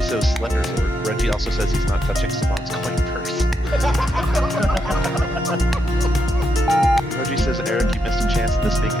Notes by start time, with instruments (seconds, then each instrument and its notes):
Already playing: analog synth pad A2 C3 F3 C4 F4, harp F4 D#5, synth texture F5
0.09 cajon slap, cabasa
0.21 analog synth bass C2, harp C4, kick, closed hi-hat, cabasa
0.36 finger snap, cajon slap, closed hi-hat
0.50 analog synth bass C2, harp A4, cabasa
0.64 cajon slap, closed hi-hat, cabasa
0.77 analog synth bass F1, harp F4, kick, closed hi-hat, cabasa
1.05 closed hi-hat, cabasa
1.19 analog synth bass F1, harp F4, closed hi-hat, cabasa
1.32 finger snap, kick, closed hi-hat, cabasa
1.46 harp F4, cajon slap
1.60 closed hi-hat, cabasa
1.73 harp F4, cajon bass, closed hi-hat, cabasa
1.87 kick, closed hi-hat, cabasa
2.02 cajon bass
2.15 harp D#5, closed hi-hat, cabasa
2.29 cajon slap, cabasa
2.42 harp C4, kick, closed hi-hat, cabasa
2.57 finger snap, closed hi-hat
2.70 harp A4, cajon slap, cabasa
2.83 cajon slap, closed hi-hat, cabasa
2.97 analog synth bass A#1, analog synth pad A#2 C#3 C#4, harp F4, kick, closed hi-hat, cabasa
3.25 closed hi-hat, cabasa
3.39 analog synth bass A#1, harp F4, closed hi-hat, cabasa
3.53 finger snap, kick, closed hi-hat, cabasa
3.67 harp F4, cajon slap
3.80 closed hi-hat, cabasa
3.94 harp F4, cajon bass, closed hi-hat, cabasa
4.08 kick, closed hi-hat, cabasa
4.23 cajon bass
4.35 harp D#5, closed hi-hat, cabasa
4.50 cajon slap, cabasa
4.63 analog synth bass F1, harp C4, kick, closed hi-hat, cabasa
4.77 finger snap, cajon slap, closed hi-hat
4.90 analog synth bass F1, harp A#4, cabasa
5.04 cajon slap, closed hi-hat, cabasa
5.17 analog synth bass A#1, analog synth pad D#4, harp F4, kick, closed hi-hat, cabasa
5.45 closed hi-hat, cabasa
5.60 analog synth bass A#1, harp F4, closed hi-hat, cabasa
5.73 finger snap, kick, closed hi-hat, cabasa
5.88 harp F4, cajon slap
6.01 closed hi-hat, cabasa
6.15 harp F4, cajon bass, closed hi-hat, cabasa
6.28 kick, closed hi-hat, cabasa
6.42 cajon bass
6.56 harp A4, closed hi-hat, cabasa
6.70 harp A#4, cajon slap, cabasa
6.83 harp F4, kick, closed hi-hat, cabasa
6.98 finger snap, cajon bass, closed hi-hat
7.11 harp F4, cajon slap, cabasa
7.25 cajon slap, closed hi-hat, cabasa
7.38 analog synth bass F1, analog synth pad A2 C3 C4, harp F4, soft synth lead C5, kick, closed hi-hat, mid tom, cabasa
7.66 harp F4, closed hi-hat, cabasa
7.80 analog synth bass F1, closed hi-hat, mid tom, cabasa
7.93 soft synth lead F5, finger snap, kick, closed hi-hat, cabasa
8.08 harp F4, cajon slap
8.20 closed hi-hat, mid tom, cabasa
8.34 harp F4, cajon bass, closed hi-hat, cabasa
8.48 soft synth lead D#5, kick, closed hi-hat, cabasa
8.62 cajon bass, mid tom
8.75 harp D#5, closed hi-hat, cabasa
8.90 cajon slap, cabasa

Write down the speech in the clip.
says Slender Zord. Reggie also says he's not touching Saban's coin purse. Reggie says, Eric, you missed a chance of this being